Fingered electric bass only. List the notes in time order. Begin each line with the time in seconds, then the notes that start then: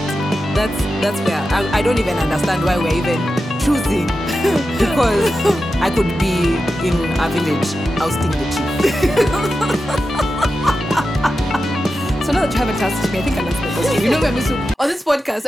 Already playing: G2
0.56 D2
0.79 G2
1.50 G2
1.74 G2
1.97 G2
2.21 D2
2.68 G2
2.91 B2
3.62 G2
3.85 G2
4.08 E2
4.79 B1
5.03 E2
5.74 E2
5.97 E2
6.21 E2
6.45 B1
6.92 E2
7.16 G2
7.86 E2
8.10 E2
8.33 D2
9.03 A1
9.27 D2
9.98 D2
10.22 D2
10.45 D2
10.68 A1
11.15 D2
11.39 F#2
12.09 D2
12.33 B1
12.57 A1
13.27 E2
13.51 A1
14.22 A1
14.45 C#2
14.69 D2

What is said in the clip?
that's that's where I, I don't even understand why we're even choosing because I could be in a village ousting the chief. So now that you haven't asked me, I think I'll answer the question. You know, I'm used to on this podcast.